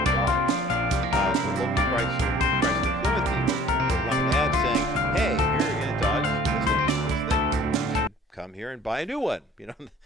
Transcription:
0.00 0.49 D3 medium
0.06 0.24 C2 medium
0.06 0.49 C3 medium
0.06 0.91 A#3 medium
0.06 0.29 C4 medium
0.06 0.71 D4 medium
0.06 0.28 D5 medium
0.06 kick loud
0.06 closed hi-hat medium
0.27 1.13 C4 soft
0.27 0.70 F4 medium
0.27 kick medium
0.27 closed hi-hat medium
0.48 2.63 F3 medium
0.48 snare medium
0.48 closed hi-hat medium
0.70 0.88 A#1 medium
0.70 1.35 D4 soft
0.70 1.13 F5 medium
0.70 closed hi-hat medium
0.91 1.00 C2 medium
0.91 1.03 G3 soft
0.91 kick medium
0.91 snare soft
0.91 closed hi-hat medium
1.03 1.77 A#3 soft
1.13 1.31 C2 medium
1.13 1.76 C3 medium
1.13 1.57 C4 soft
1.13 1.55 A#4 medium
1.13 kick medium
1.13 snare soft
1.13 closed hi-hat medium
1.34 1.77 E4 soft
1.34 snare medium
1.34 closed hi-hat medium
1.44 1.81 G2 medium
1.56 1.78 C4 medium
1.56 closed hi-hat medium
1.77 2.17 C3 medium
1.77 2.18 A#3 medium
1.77 1.99 C4 medium
1.77 2.23 D4 medium
1.77 1.98 D5 medium
1.77 kick medium
1.77 closed hi-hat medium
1.87 1.96 C3 medium
1.97 2.06 C2 medium
1.97 2.22 C4 soft
1.97 2.40 F5 medium
1.97 closed hi-hat soft
2.19 2.47 A#1 medium
2.19 2.63 C3 medium
2.19 3.06 A#3 medium
2.19 2.43 C4 medium
2.19 2.85 D4 medium
2.19 kick loud
2.19 closed hi-hat medium
2.41 3.27 C4 soft
2.41 2.62 C5 medium
2.41 kick medium
2.41 closed hi-hat soft
2.52 2.61 C2 medium
2.62 2.81 C2 medium
2.62 4.75 F3 medium
2.62 3.05 D5 medium
2.62 snare medium
2.62 closed hi-hat medium
2.83 3.48 D4 medium
2.83 kick medium
2.83 closed hi-hat medium
3.05 3.32 C2 medium
3.05 4.31 A#3 medium
3.05 3.26 A#4 medium
3.05 kick medium
3.05 closed hi-hat medium
3.26 3.89 C3 medium
3.26 3.69 C4 medium
3.26 3.68 G4 medium
3.26 kick medium
3.26 closed hi-hat soft
3.37 3.46 C2 medium
3.48 3.66 C3 medium
3.48 4.31 E4 soft
3.48 snare medium
3.48 closed hi-hat medium
3.68 3.80 A3 medium
3.68 3.90 A#4 medium
3.68 kick medium
3.68 closed hi-hat medium
3.79 3.89 C3 medium
3.79 4.31 C4 soft
3.89 3.99 F2 medium
3.89 4.11 A#2 medium
3.89 4.11 G4 medium
3.89 kick medium
3.89 closed hi-hat medium
4.11 4.29 C3 medium
4.11 4.33 C3 medium
4.11 4.32 D5 medium
4.11 closed hi-hat medium
4.31 6.02 D2 medium
4.31 4.51 D2 medium
4.31 4.53 A3 medium
4.31 4.53 C4 medium
4.31 5.61 F4 medium
4.31 4.54 D5 medium
4.31 kick medium
4.31 closed hi-hat medium
4.53 4.64 A3 soft
4.53 4.96 F4 medium
4.53 kick medium
4.53 closed hi-hat medium
4.64 5.38 C4 soft
4.75 6.87 D3 medium
4.75 snare loud
4.75 closed hi-hat medium
4.95 5.14 C2 medium
4.95 5.39 F5 medium
4.95 closed hi-hat medium
5.17 5.27 D2 medium
5.17 6.03 A3 soft
5.17 kick medium
5.17 closed hi-hat medium
5.39 5.57 D2 medium
5.39 6.46 A2 medium
5.39 5.82 C4 soft
5.39 5.81 A4 medium
5.39 kick medium
5.39 closed hi-hat medium
5.60 6.05 F4 medium
5.60 snare loud
5.60 closed hi-hat medium
5.69 6.07 A1 medium
5.81 6.04 C4 medium
5.81 closed hi-hat soft
6.02 6.45 D2 medium
6.02 6.44 A3 soft
6.02 6.24 C4 medium
6.02 6.48 F4 medium
6.02 6.24 D5 medium
6.02 kick medium
6.02 closed hi-hat medium
6.13 6.23 D3 medium
6.23 6.33 D2 medium
6.23 6.47 C4 soft
6.23 6.66 F5 medium
6.23 closed hi-hat soft
6.45 6.73 C2 medium
6.45 8.07 D2 medium
6.45 6.66 A3 soft
6.45 6.67 C4 medium
6.45 7.11 F4 medium
6.45 kick loud
6.45 closed hi-hat medium
6.67 6.79 A3 medium
6.67 6.88 C5 medium
6.67 kick medium
6.67 closed hi-hat medium
6.77 6.86 D2 medium
6.77 7.52 C4 soft
6.88 7.07 D2 medium
6.88 8.07 D3 medium
6.88 7.31 D5 medium
6.88 snare medium
6.88 closed hi-hat medium
7.09 7.74 E4 medium
7.09 kick medium
7.09 closed hi-hat medium
7.30 7.58 D2 medium
7.30 8.07 A3 soft
7.30 7.52 A4 medium
7.30 kick loud
7.30 closed hi-hat medium
7.52 8.07 A2 medium
7.52 7.96 C4 soft
7.52 kick medium
7.52 closed hi-hat medium
7.63 7.72 D2 medium
7.74 7.92 D3 medium
7.74 8.07 F4 soft
7.74 snare loud
7.74 closed hi-hat medium
7.95 8.07 C4 medium
7.95 8.07 A4 medium
7.95 kick medium
7.95 closed hi-hat medium

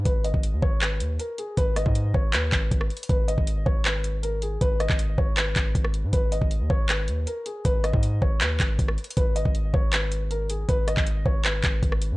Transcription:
0.05 0.33 G#1 loud
0.05 0.23 B4 loud
0.05 kick loud
0.05 closed hi-hat medium
0.24 0.60 D#5 medium
0.24 closed hi-hat medium
0.34 0.54 G#1 loud
0.34 kick medium
0.43 closed hi-hat medium
0.53 0.62 D#2 loud
0.62 1.02 G#1 loud
0.62 0.80 C#5 medium
0.62 kick loud
0.81 1.17 B4 medium
0.81 clap loud
0.81 closed hi-hat medium
1.00 1.18 D#2 loud
1.00 closed hi-hat medium
1.19 1.37 A#4 medium
1.19 closed hi-hat medium
1.38 1.56 G#4 medium
1.38 closed hi-hat medium
1.57 1.85 G#1 loud
1.57 1.75 B4 loud
1.57 kick loud
1.57 closed hi-hat medium
1.76 2.12 D#5 medium
1.76 cross-stick medium
1.76 closed hi-hat medium
1.86 2.13 G#2 loud
1.86 kick medium
1.95 closed hi-hat medium
2.14 2.35 G#1 loud
2.14 2.32 C#5 medium
2.14 kick loud
2.33 2.51 D#2 loud
2.33 3.05 B4 medium
2.33 clap loud
2.33 closed hi-hat medium
2.52 2.70 G#1 loud
2.52 kick medium
2.52 clap medium
2.52 closed hi-hat medium
2.71 2.89 G#1 loud
2.71 kick loud
2.71 closed hi-hat medium
2.81 cross-stick medium
2.90 closed hi-hat medium
2.97 closed hi-hat medium
3.03 closed hi-hat medium
3.09 3.37 G#1 loud
3.09 3.27 B4 loud
3.09 kick loud
3.09 closed hi-hat medium
3.28 3.64 D#5 medium
3.28 closed hi-hat medium
3.38 3.65 G#1 loud
3.38 kick medium
3.47 closed hi-hat medium
3.66 4.57 G#1 loud
3.66 3.84 C#5 medium
3.66 kick loud
3.85 4.21 B4 medium
3.85 clap loud
3.85 closed hi-hat medium
4.04 closed hi-hat medium
4.23 4.41 A#4 medium
4.23 closed hi-hat medium
4.42 4.60 G#4 medium
4.42 closed hi-hat medium
4.61 4.88 G#1 loud
4.61 4.79 B4 loud
4.61 kick loud
4.61 closed hi-hat medium
4.80 5.16 D#5 medium
4.80 cross-stick medium
4.80 closed hi-hat medium
4.89 5.17 G#1 loud
4.89 kick medium
4.89 clap medium
4.99 closed hi-hat medium
5.18 5.55 G#1 loud
5.18 5.36 C#5 medium
5.18 kick loud
5.37 6.09 B4 medium
5.37 clap loud
5.37 closed hi-hat medium
5.56 5.74 G#1 loud
5.56 kick medium
5.56 clap medium
5.56 closed hi-hat medium
5.75 6.05 G#1 loud
5.75 kick medium
5.75 closed hi-hat medium
5.85 cross-stick medium
5.94 closed hi-hat medium
6.04 6.13 G#2 medium
6.13 6.40 G#1 loud
6.13 6.31 B4 loud
6.13 kick loud
6.13 closed hi-hat medium
6.32 6.68 D#5 medium
6.32 closed hi-hat medium
6.42 6.62 G#1 loud
6.42 kick medium
6.51 closed hi-hat medium
6.60 6.70 D#2 loud
6.70 7.09 G#1 loud
6.70 6.88 C#5 medium
6.70 kick loud
6.89 7.25 B4 medium
6.89 clap loud
6.89 closed hi-hat medium
7.08 7.26 D#2 loud
7.08 closed hi-hat medium
7.27 7.45 A#4 medium
7.27 closed hi-hat medium
7.46 7.64 G#4 medium
7.46 closed hi-hat medium
7.65 7.92 G#1 loud
7.65 7.83 B4 loud
7.65 kick loud
7.65 closed hi-hat medium
7.84 8.20 D#5 medium
7.84 cross-stick medium
7.84 closed hi-hat medium
7.93 8.21 G#2 loud
7.93 kick medium
8.03 closed hi-hat medium
8.22 8.42 G#1 loud
8.22 8.40 C#5 medium
8.22 kick loud
8.41 8.59 D#2 loud
8.41 9.13 B4 medium
8.41 clap loud
8.41 closed hi-hat medium
8.60 8.78 G#1 loud
8.60 kick medium
8.60 clap loud
8.60 closed hi-hat medium
8.79 8.97 G#1 loud
8.79 kick medium
8.79 closed hi-hat medium
8.88 cross-stick medium
8.98 closed hi-hat medium
9.04 closed hi-hat medium
9.10 closed hi-hat medium
9.17 9.44 G#1 loud
9.17 9.34 B4 loud
9.17 kick loud
9.17 closed hi-hat medium
9.36 9.71 D#5 medium
9.36 closed hi-hat medium
9.45 9.73 G#1 loud
9.45 kick medium
9.55 closed hi-hat medium
9.74 10.65 G#1 loud
9.74 9.91 C#5 medium
9.74 kick loud
9.93 10.28 B4 medium
9.93 clap loud
9.93 closed hi-hat medium
10.12 closed hi-hat medium
10.31 10.48 A#4 medium
10.31 closed hi-hat medium
10.50 10.67 G#4 medium
10.50 closed hi-hat medium
10.69 10.96 G#1 loud
10.69 10.86 B4 loud
10.69 kick loud
10.69 closed hi-hat medium
10.88 11.23 D#5 medium
10.88 cross-stick medium
10.88 closed hi-hat medium
10.97 11.25 G#1 loud
10.97 kick medium
10.97 clap medium
11.07 closed hi-hat medium
11.26 11.62 G#1 loud
11.26 11.43 C#5 medium
11.26 kick loud
11.44 12.16 B4 medium
11.44 clap loud
11.44 closed hi-hat medium
11.64 11.82 G#1 loud
11.64 kick medium
11.64 clap medium
11.64 closed hi-hat medium
11.83 12.13 G#1 loud
11.83 kick medium
11.83 closed hi-hat medium
11.92 cross-stick medium
12.02 closed hi-hat medium
12.11 12.16 G#2 medium

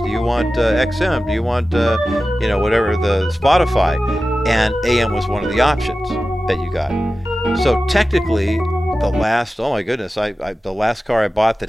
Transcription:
0.00 0.12 F#1 medium
0.04 0.16 F#4 medium
0.15 0.79 B1 medium
0.15 0.26 F4 medium
0.36 0.47 A3 medium
0.36 0.48 C#4 medium
0.36 0.48 D#4 medium
0.36 1.34 D#4 medium
0.70 0.81 A3 medium
0.70 0.81 C#4 medium
0.70 0.82 D#4 medium
0.82 1.24 F#1 medium
1.27 1.38 C#2 medium
1.38 1.49 F2 medium
1.49 2.01 E2 medium
1.71 1.82 E3 medium
1.71 1.82 G#3 medium
1.71 1.83 D4 medium
1.71 1.83 F#4 medium
1.86 2.20 D5 loud
2.05 2.11 E2 soft
2.05 2.16 E3 medium
2.05 2.16 G#3 medium
2.05 2.17 D4 medium
2.05 2.17 F#4 medium
2.17 2.68 B1 medium
2.17 2.39 B4 medium
2.41 2.52 B4 medium
2.54 2.87 G#4 medium
2.73 2.79 B1 soft
2.85 3.36 E2 medium
2.85 3.06 F#4 medium
3.09 3.14 G#4 medium
3.21 3.30 B4 medium
3.40 3.46 E2 soft
3.40 3.47 G#4 medium
3.52 4.16 B1 medium
3.52 3.84 F#4 medium
3.87 4.18 G#4 medium
4.07 4.51 A3 medium
4.07 4.51 C#4 medium
4.07 4.52 D#4 medium
4.20 4.71 B1 medium
4.20 4.55 A4 medium
4.55 4.86 B4 medium
4.74 4.86 A1 medium
4.87 5.38 F#1 medium
4.87 5.10 A4 medium
5.10 5.44 F#4 medium
5.41 5.48 F#1 soft
5.41 5.85 A3 medium
5.41 5.86 C#4 medium
5.41 5.86 D#4 medium
5.41 5.52 B4 medium
5.54 5.86 B1 medium
5.54 5.56 F#4 medium
5.54 5.66 A4 medium
5.78 6.74 F#4 medium
5.88 6.19 A1 medium
6.09 6.21 A3 medium
6.09 6.21 C#4 medium
6.09 6.21 D#4 medium
6.22 6.53 F#1 medium
6.56 6.87 F1 medium
6.89 7.53 F#1 medium
6.89 7.08 F#3 soft
6.89 7.08 A#3 medium
6.89 7.09 E4 medium
6.89 7.09 G#4 medium
7.25 7.56 A#4 loud
7.44 7.55 F#3 medium
7.44 7.56 A#3 medium
7.44 7.56 E4 medium
7.44 7.56 G#4 medium
7.56 8.21 C#2 medium
7.56 7.92 F#4 medium
7.93 8.02 F4 medium
8.13 8.25 F4 medium
8.24 8.88 E2 medium
8.24 8.35 E4 medium
8.48 8.59 E4 medium
8.60 8.94 F#4 medium
8.92 9.24 B1 medium
8.92 9.24 D4 medium
9.13 9.24 E3 medium
9.13 9.24 G#3 medium
9.13 9.24 D4 medium
9.13 9.24 F#4 medium

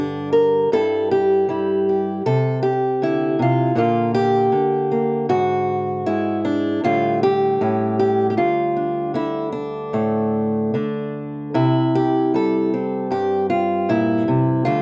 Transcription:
0.00 0.67 G2 medium
0.00 0.72 D3 medium
0.00 0.72 G3 soft
0.00 0.32 D4 medium
0.33 0.72 A#4 medium
0.72 2.21 G2 medium
0.72 1.48 G3 soft
0.72 1.49 E4 soft
0.72 1.11 A4 medium
1.11 1.88 G4 medium
1.49 2.21 G3 medium
1.49 2.21 E4 soft
1.89 2.22 G4 soft
2.26 3.38 C3 medium
2.26 2.62 A4 loud
2.63 3.38 G4 medium
3.02 3.39 D3 medium
3.02 3.77 E4 medium
3.39 3.75 C3 medium
3.39 3.77 F4 medium
3.75 4.52 A#2 medium
3.75 4.51 D3 soft
3.75 4.90 A#3 soft
3.75 4.14 F4 medium
4.14 5.29 G4 loud
4.52 6.05 D3 medium
4.92 5.25 A#3 soft
5.29 6.78 G#2 medium
5.29 6.44 F#4 loud
6.06 6.79 G#3 medium
6.06 6.83 E4 medium
6.45 6.83 D4 medium
6.84 7.60 A2 medium
6.84 7.61 D3 medium
6.84 9.93 G3 medium
6.84 7.61 A3 soft
6.84 7.22 F4 medium
7.23 7.98 G4 loud
7.61 8.37 A2 medium
7.61 8.33 C#4 soft
7.99 8.29 G4 medium
8.30 8.37 G4 medium
8.37 11.55 D2 medium
8.37 9.15 F4 medium
8.76 9.51 D4 soft
9.14 10.73 D3 medium
9.14 9.52 E4 medium
9.52 10.73 D4 medium
9.93 10.74 A2 medium
9.93 11.50 A3 soft
10.74 11.55 D3 medium
10.74 11.50 D4 soft
11.54 13.10 C3 medium
11.54 12.72 E4 medium
11.95 12.34 G4 medium
12.34 14.60 G3 medium
12.34 13.11 A4 medium
12.74 14.61 C4 soft
13.11 14.60 G2 medium
13.11 13.49 G4 medium
13.50 13.88 F4 medium
13.89 14.27 A#2 medium
13.89 14.65 E4 medium
14.28 14.65 C3 medium
14.65 14.82 D2 medium
14.65 14.82 D3 soft
14.65 14.82 G3 soft
14.65 14.82 A3 soft
14.65 14.82 F4 medium

